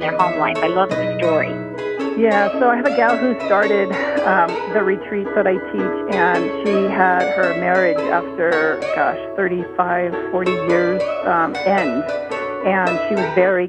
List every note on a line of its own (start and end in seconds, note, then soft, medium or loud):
0.00 0.51 E2 loud
0.00 0.12 D#4 medium
0.00 0.11 E4 medium
0.00 0.12 G#4 medium
0.00 0.10 B4 medium
0.00 0.17 B4 medium
0.00 0.19 D#5 medium
0.12 0.34 D#4 soft
0.12 0.35 E4 soft
0.12 0.35 B4 medium
0.19 0.52 C#5 medium
0.19 0.55 E5 loud
0.35 0.66 D#4 medium
0.35 0.66 E4 medium
0.35 0.66 G#4 medium
0.35 0.65 B4 medium
0.55 0.88 A4 medium
0.55 0.88 C#5 medium
0.66 0.89 D#4 soft
0.66 0.90 E4 soft
0.66 0.90 B4 soft
0.89 1.60 B1 medium
0.89 1.21 D#4 medium
0.89 1.20 E4 medium
0.89 1.21 G#4 medium
0.89 1.19 B4 medium
0.89 1.22 D#5 medium
1.20 1.43 D#4 soft
1.20 1.44 E4 medium
1.20 1.44 B4 medium
1.20 1.73 C#5 medium
1.20 1.72 E5 medium
1.44 1.75 D#4 medium
1.44 1.74 E4 medium
1.44 1.75 G#4 medium
1.44 1.72 B4 medium
1.74 1.98 D#4 soft
1.74 1.97 E4 soft
1.74 1.98 B4 medium
1.78 1.98 G#4 medium
1.78 2.00 B4 medium
1.97 2.29 C#4 medium
1.97 2.29 E4 medium
1.97 2.29 G#4 medium
1.97 2.27 A4 medium
1.97 2.08 A4 medium
1.97 2.09 C#5 medium
2.29 2.52 C#4 soft
2.29 2.52 E4 soft
2.29 2.52 A4 medium
2.29 2.81 C#5 medium
2.29 2.85 E5 medium
2.52 2.84 C#4 medium
2.52 2.83 E4 medium
2.52 2.83 G#4 medium
2.52 2.82 A4 medium
2.83 3.06 C#4 soft
2.83 3.06 E4 soft
2.83 3.07 A4 soft
2.83 3.06 D5 medium
2.83 3.08 F#5 medium
3.06 3.38 C#4 medium
3.06 3.37 E4 medium
3.06 3.37 G#4 medium
3.06 3.36 A4 medium
3.06 3.36 C#5 medium
3.06 3.40 E5 medium
3.37 3.59 C#4 soft
3.37 3.60 E4 soft
3.37 3.60 A4 medium
3.37 3.60 B4 medium
3.37 3.62 D5 medium
3.60 3.91 C#4 medium
3.60 3.90 E4 medium
3.60 3.92 G#4 medium
3.60 3.89 A4 medium
3.60 3.90 A4 medium
3.60 3.93 C#5 medium
3.90 4.15 C#4 soft
3.90 4.15 E4 soft
3.90 4.14 A4 medium
3.90 4.14 B4 medium
3.90 4.16 D5 medium
4.15 4.46 D4 medium
4.15 4.46 E4 medium
4.15 4.46 G#4 medium
4.15 4.45 B4 medium
4.15 4.48 E5 medium
4.46 4.69 D4 soft
4.46 4.69 E4 soft
4.46 6.06 G#4 medium
4.46 4.70 B4 medium
4.46 6.11 B4 medium
4.69 5.01 D4 medium
4.69 5.00 E4 medium
4.69 5.00 G#4 medium
4.69 4.99 B4 medium
5.00 5.24 D4 soft
5.00 5.24 E4 soft
5.00 5.24 B4 soft
5.24 5.55 D4 medium
5.24 5.55 E4 medium
5.24 5.55 G#4 medium
5.24 5.54 B4 medium
5.55 5.77 D4 soft
5.55 5.78 E4 medium
5.55 5.78 B4 medium
5.78 6.09 D4 medium
5.78 6.09 E4 loud
5.78 6.09 G#4 medium
5.78 6.08 B4 medium
6.10 6.33 D4 soft
6.10 6.32 E4 soft
6.10 6.32 G#4 medium
6.10 6.33 B4 medium
6.10 6.35 B4 medium
6.32 6.64 C#4 medium
6.32 6.64 E4 medium
6.32 6.63 G#4 medium
6.32 6.62 A4 medium
6.32 6.65 C#5 medium
6.64 6.86 C#4 soft
6.64 6.86 E4 soft
6.64 6.87 A4 soft
6.64 7.15 C#5 medium
6.64 7.09 E5 medium
6.87 7.18 C#4 medium
6.87 7.18 E4 medium
6.87 7.18 G#4 medium
6.87 7.17 A4 medium
7.09 7.20 D5 medium
7.18 7.41 C#4 soft
7.18 7.42 E4 soft
7.18 7.41 A4 medium
7.18 7.41 D5 medium
7.18 7.43 F#5 medium
7.41 7.73 C#4 medium
7.41 7.72 E4 medium
7.41 7.72 G#4 medium
7.41 7.71 A4 medium
7.41 7.71 C#5 medium
7.41 7.71 E5 medium
7.72 7.95 C#4 soft
7.72 7.95 E4 soft
7.72 7.95 A4 medium
7.72 7.95 B4 medium
7.72 7.97 D5 medium
7.96 8.27 C#4 medium
7.96 8.26 E4 medium
7.96 8.27 G#4 medium
7.96 8.25 A4 medium
7.96 8.47 A4 medium
7.96 8.51 C#5 medium
8.26 8.51 C#4 soft
8.26 8.49 E4 soft
8.26 8.48 A4 medium
8.50 8.81 E4 medium
8.50 8.81 F#4 medium
8.50 8.81 A4 medium
8.50 8.80 C#5 medium
8.50 8.81 F#5 medium
8.81 9.04 E4 soft
8.81 9.04 F#4 soft
8.81 9.04 C#5 soft
8.81 10.40 C#5 medium
8.81 10.49 E5 medium
9.04 9.35 E4 medium
9.04 9.35 F#4 medium
9.04 9.35 A4 medium
9.04 9.34 C#5 medium
9.35 9.58 E4 soft
9.35 9.58 F#4 soft
9.35 9.58 C#5 soft
9.58 9.90 E4 medium
9.58 9.89 F#4 medium
9.58 9.89 A4 medium
9.58 9.88 C#5 medium
9.89 10.11 E4 soft
9.89 10.12 F#4 soft
9.89 10.12 C#5 medium
10.12 10.44 E4 medium
10.12 10.44 F#4 medium
10.12 10.43 A4 medium
10.12 10.43 C#5 medium
10.44 10.67 E4 soft
10.44 10.66 F#4 soft
10.44 10.67 A4 medium
10.44 10.67 C#5 soft
10.44 10.69 C#5 medium
10.67 10.98 D4 medium
10.67 10.98 F#4 medium
10.67 10.98 A4 medium
10.67 10.97 B4 medium
10.67 11.00 D5 medium
10.98 11.21 D4 soft
10.98 11.22 F#4 soft
10.98 11.21 B4 soft
10.98 11.50 C#5 medium
10.98 11.43 E5 medium
11.21 11.53 D4 medium
11.21 11.52 F#4 medium
11.21 11.52 A4 medium
11.21 11.51 B4 medium
11.43 11.54 D5 medium
11.52 11.75 D4 soft
11.52 11.75 F#4 soft
11.52 11.76 B4 soft
11.52 11.75 D5 medium
11.52 11.77 F#5 medium
11.75 12.07 D4 medium
11.75 12.06 F#4 medium
11.75 12.07 A4 medium
11.75 12.05 B4 medium
11.75 12.06 B4 medium
11.75 12.09 E5 medium
12.06 12.29 D4 soft
12.06 12.29 F#4 soft
12.06 12.29 B4 medium
12.06 12.15 B4 medium
12.06 12.15 D5 medium
12.29 12.61 D4 medium
12.29 12.61 F#4 medium
12.29 12.61 A4 medium
12.29 12.81 A4 medium
12.29 12.59 B4 medium
12.29 12.87 C#5 medium
12.60 12.83 D4 soft
12.60 12.84 F#4 soft
12.60 12.84 B4 medium
12.84 13.15 D4 medium
12.84 13.14 E4 medium
12.84 13.15 A4 medium
12.84 13.13 B4 medium
12.84 13.17 E5 medium
12.88 13.15 B4 medium
13.15 13.37 D4 soft
13.15 13.38 E4 soft
13.15 13.52 G4 medium
13.15 13.38 B4 soft
13.15 13.52 B4 medium
13.38 13.52 D4 medium
13.38 13.52 E4 medium
13.38 13.52 A4 medium
13.38 13.52 B4 medium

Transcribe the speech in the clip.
their home life? I love the story. Yeah, so I have a gal who started um, the retreats that I teach, and she had her marriage after, gosh, 35, 40 years um, end. And she was very